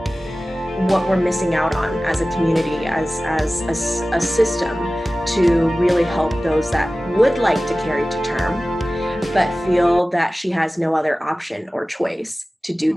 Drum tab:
CC |x-------|--------|--------|
HH |--x-x-x-|x-x-x-x-|x-x-x-x-|
TB |--x---x-|--x---x-|--x---x-|
SD |--o---o-|--o---o-|--o---o-|
BD |o---oo--|o---oo-o|o---oo--|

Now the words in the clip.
what we're missing out on as a community as as a, a, system to really help those that would like to carry to term but feel that she has no other option or choice to do mm-hmm.